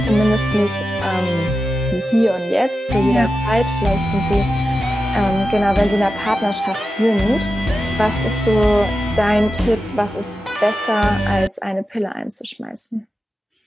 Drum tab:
CC |--------|x-x-x-x-|x-x-x-x-|
SD |--------|----o---|----o---|
BD |--------|oo--o--o|o-o-o--o|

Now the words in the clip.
zumindest nicht ähm, hier und jetzt, zu jeder ja. Zeit. Vielleicht sind sie, ähm, genau, wenn sie in der Partnerschaft sind. Was ist so dein Tipp? Was ist besser, als eine Pille einzuschmeißen?